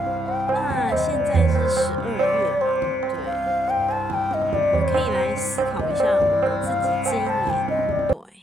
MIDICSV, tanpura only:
0, 0, Header, 1, 2, 480
1, 0, Start_track
1, 0, Tempo, 422833
1, 1529, Time_signature, 4, 2, 24, 8
1, 9228, End_track
2, 0, Start_track
2, 0, Title_t, "Tanpura"
2, 0, Program_c, 0, 104
2, 0, Note_on_c, 0, 36, 56
2, 0, Note_on_c, 0, 43, 49
2, 0, Note_on_c, 0, 48, 59
2, 539, Note_off_c, 0, 48, 0
2, 539, Note_on_c, 0, 48, 52
2, 1214, Note_off_c, 0, 48, 0
2, 1214, Note_on_c, 0, 48, 59
2, 1527, Note_off_c, 0, 43, 0
2, 1527, Note_on_c, 0, 43, 57
2, 2221, Note_off_c, 0, 48, 0
2, 2221, Note_on_c, 0, 48, 60
2, 2920, Note_off_c, 0, 48, 0
2, 2920, Note_on_c, 0, 48, 57
2, 3602, Note_off_c, 0, 36, 0
2, 3606, Note_on_c, 0, 36, 61
2, 4280, Note_off_c, 0, 43, 0
2, 4280, Note_on_c, 0, 43, 58
2, 4970, Note_off_c, 0, 48, 0
2, 4970, Note_on_c, 0, 48, 64
2, 5645, Note_off_c, 0, 48, 0
2, 5645, Note_on_c, 0, 48, 60
2, 6325, Note_off_c, 0, 36, 0
2, 6329, Note_on_c, 0, 36, 64
2, 7016, Note_off_c, 0, 43, 0
2, 7021, Note_on_c, 0, 43, 70
2, 7695, Note_off_c, 0, 48, 0
2, 7695, Note_on_c, 0, 48, 67
2, 8371, Note_off_c, 0, 48, 0
2, 8371, Note_on_c, 0, 48, 52
2, 9033, Note_off_c, 0, 36, 0
2, 9037, Note_on_c, 0, 36, 54
2, 9228, Note_off_c, 0, 36, 0
2, 9228, Note_off_c, 0, 43, 0
2, 9228, Note_off_c, 0, 48, 0
2, 9228, End_track
0, 0, End_of_file